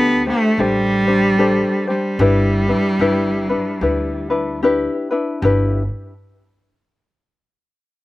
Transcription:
Already playing: D2 B3 D4 G4 A4
0.26 A3 D4 G4 C5
0.57 A1 G3 D4 G4 A4 C5
1.07 D4 G4 C5
1.38 D4 G4 A4 C5
1.87 G3 D4 G4 C5
2.19 G1 D4 E4 G4 B4
2.68 D4 E4 B4
2.99 G1 D4 E4 G4 B4
3.49 D4 E4 B4
3.81 D2 D4 E4 G4 B4
4.30 D4 E4 B4
4.63 D4 E4 G4 B4
5.11 D4 E4 B4
5.42 G1 D4 E4 G4 B4

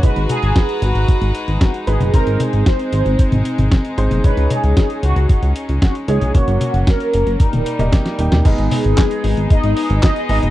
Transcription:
Already playing: F#4
0.03 G#3 D#4 F#4 B4 A#5, kick, closed hi-hat
0.16 G#1, closed hi-hat
0.29 G#4, closed hi-hat, high tom
0.43 G#1, closed hi-hat
0.56 kick, snare, closed hi-hat
0.69 closed hi-hat
0.82 G#1 F#4, closed hi-hat
0.95 G#1, closed hi-hat
1.08 kick, closed hi-hat
1.21 G#1, closed hi-hat
1.35 closed hi-hat
1.48 G#1, closed hi-hat
1.61 F#4, kick, snare, closed hi-hat
1.74 closed hi-hat
1.87 G#1 G#3 D#4 F#4 G#4 B4, closed hi-hat
2.00 F#1, closed hi-hat, high tom
2.14 G#3 C4 D#4 A#4 C5, kick, closed hi-hat
2.27 G#1, closed hi-hat
2.40 G#4, closed hi-hat, high tom
2.53 G#1, closed hi-hat
2.66 C5, kick, snare, closed hi-hat
2.79 closed hi-hat
2.93 G#1, closed hi-hat
3.06 G#1, closed hi-hat
3.19 kick, closed hi-hat
3.32 G#1, closed hi-hat, high tom
3.45 closed hi-hat
3.58 G#1, closed hi-hat, high tom
3.71 kick, snare, closed hi-hat
3.85 closed hi-hat
3.98 G#1 G#3 C4 D#4 C5, closed hi-hat
4.11 F#1, closed hi-hat, high tom
4.24 G#3 C#4 D#4 B4 C#5, kick, closed hi-hat
4.37 C#2, closed hi-hat
4.50 G#4, closed hi-hat, high tom
4.64 C#2, closed hi-hat
4.77 kick, snare, closed hi-hat
4.90 closed hi-hat
5.03 C#2 F#4, closed hi-hat
5.16 C#2, closed hi-hat
5.29 kick, closed hi-hat
5.42 C#2, closed hi-hat
5.56 closed hi-hat
5.69 C#2, closed hi-hat
5.82 F#4, kick, snare, closed hi-hat
5.95 closed hi-hat
6.08 C#2 G#3 C#4 D#4 G#4 C#5, closed hi-hat
6.21 B1, closed hi-hat, high tom
6.35 F#3 A#3 C#4 F#4 C#5, kick, closed hi-hat
6.48 F#1, closed hi-hat
6.61 F#4, closed hi-hat, high tom
6.74 F#1, closed hi-hat
6.87 A#4, kick, snare, closed hi-hat
7.00 closed hi-hat
7.13 F#1, closed hi-hat
7.27 F#1, closed hi-hat
7.40 G3 D#4, kick, closed hi-hat
7.53 D#1, closed hi-hat, high tom
7.66 closed hi-hat
7.79 D#1 A#3 D#4 G4 D#5, closed hi-hat, high tom
7.92 kick, snare, closed hi-hat
8.06 snare, closed hi-hat
8.19 D#1 A#3 D#4 G4 G5, closed hi-hat
8.32 D#2, snare, closed hi-hat, high tom
8.45 G#3 B3 D#4 G#4 D#5, kick, closed hi-hat, crash
8.58 G#1, closed hi-hat
8.71 open hi-hat, high tom
8.84 G#1, closed hi-hat
8.98 kick, snare, clap, closed hi-hat
9.11 closed hi-hat
9.24 G#1, open hi-hat
9.37 G#1, closed hi-hat
9.50 D#4 D#5, kick, closed hi-hat
9.63 G#1, closed hi-hat
9.77 open hi-hat
9.90 G#1, closed hi-hat
10.03 D#4 D#5, kick, snare, clap, closed hi-hat
10.16 closed hi-hat
10.29 G#1 B3 D#4 G#4 D#5, open hi-hat
10.42 F#1, closed hi-hat, high tom

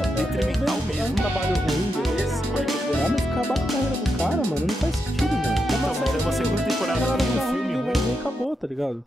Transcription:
Already playing: A3 C#4 E4 G#4 E5
0.03 A3 C#4 E4 G#4, kick, closed hi-hat
0.16 B1 A3 C4 D#4 F#4 D#5, closed hi-hat
0.29 C2 B3
0.42 A1, muted clean electric guitar stroke, kick, closed hi-hat
0.54 B1 A3, kick, closed hi-hat
0.67 F#3, snare
0.79 E1, closed hi-hat
0.92 F1, muted clean electric guitar stroke, open hi-hat
1.05 F#1 B3, closed hi-hat
1.17 G1 A3 B3 D4 F#4 G4 F#5, kick, crash
1.30 muted clean electric guitar stroke
1.42 G1 E4, closed hi-hat
1.54 A3 B3 D4 F#4, kick, closed hi-hat
1.67 B1 D4, snare
1.80 closed hi-hat
1.92 A3 B3 D4 F#4 B4, muted clean electric guitar stroke, closed hi-hat
2.05 E4, kick, snare, closed hi-hat
2.18 F#1 A3 B3 D4 E4, closed hi-hat
2.31 E4
2.39 A3 B3 A4
2.43 G1 D4 F#4, muted clean electric guitar stroke, closed hi-hat
2.56 D4 C#5, closed hi-hat
2.68 D5, muted clean electric guitar stroke, snare
2.81 B3, closed hi-hat
2.92 D#1 A3 B3 D4 G4 E5, open hi-hat
3.06 closed hi-hat
3.18 E1 G#3 B3 D4 E4 F#4, kick, closed hi-hat
3.31 muted clean electric guitar stroke
3.43 B3, closed hi-hat
3.55 E1 G#3 B3 D4 F#4, kick, closed hi-hat
3.69 G#3, snare
3.81 G#1, closed hi-hat
3.93 G#3 B3 D4 F#4, muted clean electric guitar stroke, closed hi-hat
4.06 B1 B3, kick, snare, closed hi-hat
4.17 E2 G#3 B3 D4 F#4, closed hi-hat
4.31 B3, closed hi-hat
4.43 G#4, muted clean electric guitar stroke, closed hi-hat
4.56 D2 G#3, closed hi-hat
4.69 G3 B4, snare
4.81 B1, kick, snare, closed hi-hat
4.94 G1 G#4, muted clean electric guitar stroke, kick, open hi-hat
5.06 G#1 B3, closed hi-hat
5.18 A1 A3 B3 C4 E4 G4 G5, kick, closed hi-hat
5.31 muted clean electric guitar stroke, closed hi-hat
5.44 A1 D4, closed hi-hat
5.56 B3 C4 E4 A4, kick, closed hi-hat
5.69 C2 C4 F#5, snare
5.81 closed hi-hat
5.94 B3 C4 E4 A4 C5, muted clean electric guitar stroke, closed hi-hat
6.06 E4, kick, snare, closed hi-hat
6.19 G1 B3 C4 E4 G4 E5, closed hi-hat
6.31 E4, closed hi-hat
6.44 A1 B3 C4 E4 A4, muted clean electric guitar stroke, closed hi-hat
6.57 D4 E5, closed hi-hat
6.70 muted clean electric guitar stroke, snare
6.82 C4, snare
6.95 A#1 B3 C4 D4 E4 G4 D#5, open hi-hat
7.08 closed hi-hat
7.20 B1 A3 C4 D#4 F#4, kick, snare, crash
7.95 B1 A3 C4 D#4 F#4, kick, snare

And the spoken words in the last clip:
eu- Detrimental eu vejo- É mesmo. um trabalho ruim, beleza? Pode considerar, mas acabar com a carreira do cara, mano, não faz sentido, mano. Então, mas é uma segunda se a temporada e um achar filme vai ruim. ver e acabou, tá ligado?